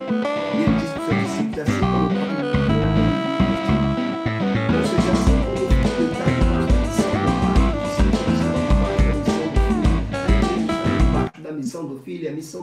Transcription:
Already playing: C4
0.08 A3 B3, muted overdriven electric guitar stroke
0.22 D4, muted overdriven electric guitar stroke
0.36 E4 G4 B4, muted clean electric guitar stroke
0.51 A3 E4 G4 B4
0.66 A1 G3 A3 C#4 F#4
0.81 muted overdriven electric guitar stroke
0.96 E4, muted overdriven electric guitar stroke, muted slap bass stroke, muted clean electric guitar stroke
1.10 A2 G3 C#4 F#4 G4
1.24 G3 C#4 E4 F#4
1.40 A3
1.53 muted overdriven electric guitar stroke, muted slap bass stroke, muted clean electric guitar stroke
1.66 G2 G3 B3 C#4 G4
1.82 B1 G4, muted overdriven electric guitar stroke
1.95 muted overdriven electric guitar stroke
2.10 G3 C#4 F#4
2.15 B3
2.25 C#4, muted overdriven electric guitar stroke
2.38 B3, muted overdriven electric guitar stroke
2.53 C#2 G3 C#4 F#4
2.68 G1 A3 E4, muted overdriven electric guitar stroke
2.82 G#1, muted overdriven electric guitar stroke
2.96 A1 G3 A3 C#4 F#4
3.11 muted overdriven electric guitar stroke
3.25 muted overdriven electric guitar stroke, muted clean electric guitar stroke
3.39 B1 G3 C#4 F#4
3.53 G3 C#4 F#4, muted slap bass stroke
3.68 C#2 A3
3.83 muted overdriven electric guitar stroke, muted clean electric guitar stroke
3.97 G3 B3 C#4 G4
4.12 muted overdriven electric guitar stroke
4.25 A2, muted overdriven electric guitar stroke
4.40 G3 B3 C#4 F#4
4.54 A2 C#4, muted overdriven electric guitar stroke
4.69 E2 G3 A3 C#4 F#4
4.73 B3
4.84 E4, muted overdriven electric guitar stroke, snare
4.97 A#1 G3 C#4 F#4, muted clean electric guitar stroke, snare
5.12 B1 A3, muted overdriven electric guitar stroke, snare
5.26 C2 C4 D4 E4 G4 B4, kick, closed hi-hat, muted conga
5.42 C4, muted overdriven electric guitar stroke, closed hi-hat
5.55 muted slap bass stroke, muted clean electric guitar stroke, muted overdriven electric guitar stroke, closed hi-hat
5.69 C3 A3 E4 G4 B4, kick, closed hi-hat
5.83 B3 E4 G4 B4, snare, high conga
5.98 B3, snare, closed hi-hat
6.11 C4, muted clean electric guitar stroke, muted overdriven electric guitar stroke, muted slap bass stroke, closed hi-hat, muted conga
6.26 B2 C4 E4 G4 C5, closed hi-hat, low conga
6.41 E2, muted overdriven electric guitar stroke, kick, closed hi-hat, muted conga
6.54 G4, muted overdriven electric guitar stroke
6.67 B3 E4 G4 B4, kick, closed hi-hat, muted conga
6.73 D4
6.84 E4, muted overdriven electric guitar stroke, closed hi-hat
6.97 E4 G4 B4, snare, high conga
7.02 D4
7.12 G2 G4, muted overdriven electric guitar stroke, closed hi-hat
7.26 A#1 C4 E4 G4 B4, snare, closed hi-hat
7.42 B1, muted overdriven electric guitar stroke, closed hi-hat, high conga
7.54 C2 C4 E4 G4 B4, kick, closed hi-hat, muted conga
7.60 E4
7.70 D4, muted overdriven electric guitar stroke
7.84 muted overdriven electric guitar stroke, muted clean electric guitar stroke, closed hi-hat
7.97 D2 G3 E4 G4 B4, kick, closed hi-hat
8.12 C4 E4 G4 B4, muted slap bass stroke, snare, high conga
8.27 E2 A3, snare, closed hi-hat
8.40 D4, muted overdriven electric guitar stroke, muted clean electric guitar stroke, closed hi-hat, muted conga
8.54 B3 E4 G4 C5, closed hi-hat, low conga
8.68 C2, muted overdriven electric guitar stroke, kick, closed hi-hat, muted conga
8.82 E4 G4 B4, closed hi-hat
8.97 C3 G3, muted overdriven electric guitar stroke, kick, closed hi-hat, muted conga, low conga
9.11 muted overdriven electric guitar stroke, closed hi-hat
9.26 A3 E4 G4 B4, snare, high conga
9.41 muted overdriven electric guitar stroke
9.55 E4 G4 B4, muted clean electric guitar stroke, kick, closed hi-hat
9.69 A3, muted overdriven electric guitar stroke, closed hi-hat, high conga
9.82 A1 G3 A3 C#4 F#4, kick, closed hi-hat, muted conga
9.98 muted overdriven electric guitar stroke
10.12 C#4, muted overdriven electric guitar stroke, muted clean electric guitar stroke, muted slap bass stroke, closed hi-hat
10.26 A2 G3 C#4 E4 F#4, kick, closed hi-hat
10.40 G3 C#4 F#4 G4, snare, high conga
10.56 A3, snare, closed hi-hat
10.69 E4, muted overdriven electric guitar stroke, muted clean electric guitar stroke, muted slap bass stroke, closed hi-hat, muted conga
10.84 G2 G3 B3 C#4 G4, closed hi-hat, low conga
10.98 B1, muted overdriven electric guitar stroke, kick, closed hi-hat, muted conga
11.13 G4, muted overdriven electric guitar stroke, closed hi-hat

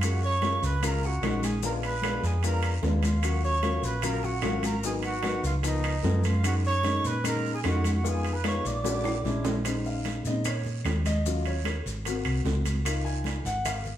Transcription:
Already playing: F#2
0.01 G#3 A#3 C#4 F4 F#4 F#5, high bongo, high conga, high timbale, long guiro, claves, maracas
0.22 C#5 C#6, high conga, maracas
0.42 G#3 A#3 C#4 F4, high bongo, high conga, high timbale, low timbale, short guiro, maracas
0.62 C#2 B4 B5, high bongo, high conga, short guiro, maracas
0.82 G#3 A#3 C#4 F4 A#4 A#5, high bongo, high conga, low conga, high timbale, long guiro, claves, maracas
1.03 F#4 F#5, high bongo, high conga, low conga, maracas
1.22 A#1 G#3 A#3 C#4 D#4, high bongo, low bongo, high conga, high timbale, low timbale, short guiro, claves, maracas
1.43 G#4 G#5, high bongo, high conga, high timbale, short guiro, maracas
1.62 G#3 B3 D4 F4 A#4 A#5, high bongo, high conga, long guiro, maracas
1.83 B4 B5, high timbale, maracas
2.02 G#3 B3 D4 F4, high bongo, high conga, high timbale, low timbale, short guiro, claves, maracas
2.23 F2 G#4 G#5, high bongo, short guiro, maracas
2.43 G#3 B3 D4 F4 A#4 A#5, high bongo, high conga, high timbale, long guiro, maracas
2.63 high bongo, high conga, high timbale, claves, maracas
2.83 D#2 G#3 B3 D4 F4, high bongo, high conga, low timbale, short guiro, maracas
3.03 F4 F5, low bongo, high conga, high timbale, short guiro, maracas
3.22 F#3 A#3 C#4 F4 F#4 F#5, high bongo, high timbale, long guiro, claves, maracas
3.44 C#5 C#6, high conga, maracas
3.63 F#3 A#3 C#4 F4, high bongo, high conga, high timbale, low timbale, short guiro, maracas
3.82 A#1 B4 B5, high bongo, high conga, short guiro, maracas
4.02 F#3 A#3 C#4 F4 A#4, high bongo, high conga, low conga, high timbale, long guiro, claves, maracas
4.07 A#5
4.23 F#4 F#5, high bongo, high conga, low conga, maracas
4.42 G#1 F#3 A#3 C#4 F4, high bongo, low bongo, high conga, high timbale, low timbale, short guiro, claves, maracas
4.63 A#4 A#5, high bongo, high conga, high timbale, short guiro, maracas
4.84 F#3 A#3 B3 D#4 G#4 G#5, high bongo, long guiro, maracas
5.03 F#4 F#5, high conga, high timbale, maracas
5.23 F#3 A#3 B3 D#4, high bongo, high conga, high timbale, low timbale, short guiro, claves, maracas
5.43 C#2 F4 F5, high bongo, short guiro, maracas
5.63 F3 A#3 B3 D#4 D#5, high bongo, high conga, high timbale, long guiro, maracas
5.67 D#4
5.84 high bongo, high conga, high timbale, claves, maracas
6.03 F#2 F3 A#3 B3 C#4, high bongo, low bongo, high conga, low timbale, short guiro, maracas
6.24 F4 F5, high bongo, high conga, high timbale, short guiro, maracas
6.43 G#3 A#3 C#4 D#4 F#4 F#5, high bongo, high conga, high timbale, long guiro, claves, maracas
6.65 C#5 C#6, maracas
6.83 G#3 A#3 C#4 D#4, high bongo, high conga, high timbale, low timbale, short guiro, maracas
7.04 A#2 B4 B5, high bongo, high conga, short guiro, maracas
7.24 G#3 A#3 C#4 D#4 A#4, high bongo, high conga, low conga, high timbale, long guiro, claves, maracas
7.28 A#5
7.44 high bongo, high conga, maracas
7.54 G#4 G#5
7.64 F2 G#3 A#3 C#4 D#4 F#4, high bongo, low bongo, high conga, high timbale, low timbale, short guiro, claves, maracas
7.68 F#5
7.84 high bongo, high conga, high timbale, short guiro, maracas
7.93 F#4 F#5
8.03 G#3 B3 D#4 F4 G#4, high bongo, long guiro, maracas
8.08 G#5
8.24 high conga, high timbale, maracas
8.34 B4 B5
8.44 G#3 B3 D#4 F4 C#5 C#6, high bongo, high conga, high timbale, low timbale, short guiro, claves, maracas
8.65 A#1 D5 D6, high bongo, short guiro, maracas
8.84 G#3 C#4 D4 F#4, high bongo, high conga, high timbale, long guiro, maracas
9.04 high bongo, high conga, high timbale, claves, maracas
9.24 A#1 G#3 C#4 D4 E4, low bongo, high conga, short guiro, maracas
9.44 low bongo, high conga, low timbale, short guiro, maracas
9.65 G#3 C#4 D#4 C5, high bongo, high timbale, long guiro, claves, maracas
9.85 F5, high conga, maracas
10.05 high bongo, high conga, high timbale, low timbale, short guiro, maracas
10.25 A#2 G#3 C4 C#4 D#4 D#5, high bongo, high conga, short guiro, maracas
10.45 C#5, high bongo, high conga, low conga, high timbale, long guiro, claves, maracas
10.65 high bongo, high conga, low conga, maracas
10.85 D#2, high bongo, low bongo, high conga, high timbale, low timbale, short guiro, claves, maracas
11.05 D#5, high bongo, high conga, high timbale, short guiro, maracas
11.26 F#3 C#4 F4, high bongo, long guiro, maracas
11.45 C#5, high timbale, maracas
11.64 high bongo, high conga, high timbale, low timbale, short guiro, claves, maracas
11.86 G#1, high bongo, short guiro, maracas
12.04 A#3 C4 F#4, high bongo, high conga, high timbale, long guiro, maracas
12.24 C2, high bongo, high conga, high timbale, claves, maracas
12.44 C#2, high bongo, low bongo, high conga, low timbale, short guiro, maracas
12.65 high bongo, high conga, high timbale, short guiro, maracas
12.85 A#3 D#4 F4, high bongo, high timbale, long guiro, claves, maracas
13.05 G#5, high conga, maracas
13.24 high bongo, high conga, high timbale, low timbale, short guiro, maracas
13.45 G#1 F#5, high bongo, high conga, short guiro, maracas
13.65 F5, high bongo, high conga, low conga, high timbale, long guiro, claves, maracas
13.85 high bongo, high conga, low conga, maracas

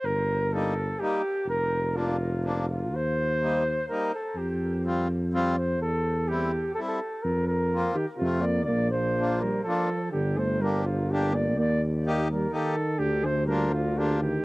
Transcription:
0.04 G1 A#4
0.53 G3 A#3 D#4 A4
1.00 G3 A#3 D#4 G4
1.46 F1 A#4
1.94 F3 A#3 D4 F4
2.43 F3 A#3 D4
2.70 F4
2.91 D#2
2.96 C5
3.41 G3 A#3 D#4
3.89 G3 A#3 D#4 A#4
4.15 A4
4.35 F2 G4
4.85 G3 C4 F4
5.33 G3 C4 F4
5.51 D5
5.58 C5
5.81 E2 A4
6.28 G3 C4 E4 G4
6.74 G3 A4
6.79 C4 E4
6.88 A4
7.23 F2 A#4
7.47 A#4
7.73 A#3 C4 F4
7.93 D#3 G4
8.17 C3 F4
8.21 F2 A3 C4 F4
8.41 A#3 D5
8.64 A#3 D5
8.70 A#1
8.91 F3 C5
9.19 A#3 D4 F4
9.40 G3 A#4
9.64 F3 A#3 D4 A4
9.69 F4
10.11 G1 D3 G4
10.37 A3 C5
10.60 G3 A#3 D4 G4 A#4
10.85 D3 F4
11.09 D3 A#3 D4 G4
11.32 A#3 D5
11.56 D#2 A#3 D5
12.06 A#3 D#4 G4
12.29 G3 A#4
12.49 D#3 A#3 D#4
12.54 G4 A4
12.98 D2 D3 G4
13.24 A3 C5
13.45 G3 A#3 A#4
13.49 D4 F4
13.71 D3 F4
13.95 D3 A#3 D4 F4 G4
14.19 D#3 G4

